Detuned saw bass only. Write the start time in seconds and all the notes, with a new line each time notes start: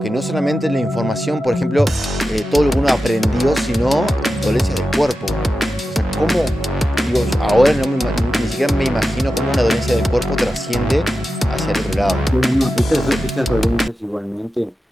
1.87 F#1
2.55 G#1
3.23 F#1
3.40 G#1
3.91 C#2
4.60 F#1
5.28 G#1
5.96 F#1
6.13 G#1
6.64 F#1
6.81 C#2
7.32 F#1
8.01 G#1
8.69 F#1
8.86 G#1
9.37 C#2
10.05 F#1
10.73 G#1
11.41 F#1
11.58 G#1
12.10 C#2
12.78 F#1
13.46 G#1